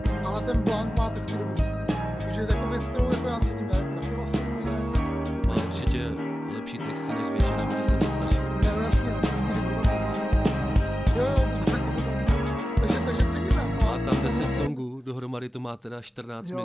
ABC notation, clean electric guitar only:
X:1
M:4/4
L:1/8
Q:"Swing 16ths" 1/4=98
K:Ab
V:1 name="Clean electric guitar"
[A,,E,G,CE] [G,CE] [A,,E,G,CE] [G,CE] [E,G,CE] [G,CE] [A,,E,G,CE] [G,CE] | [D,A,B,_F] [A,B,F] [D,A,B,F] [A,B,F] [D,A,B,F] [A,B,F] [D,A,B,F] [A,B,F] | [E,B,DG] [B,DG] [E,B,DG] [B,DG] [E,B,DG] [B,DG] [E,B,DG] [B,DG] | [A,,E,G,CE] [G,CE] [A,,E,G,CE] [G,CE] [E,G,CE] [G,CE] [A,,E,G,CE] [G,CE] |
[A,,E,G,CE] [G,CE] [A,,E,G,CE] [G,CE] [E,G,CE] [G,CE] [A,,E,G,CE] [G,CE] | [D,A,B,_F] [A,B,F] [D,A,B,F] [A,B,F] [D,A,B,F] [A,B,F] [D,A,B,F] [A,B,F] |]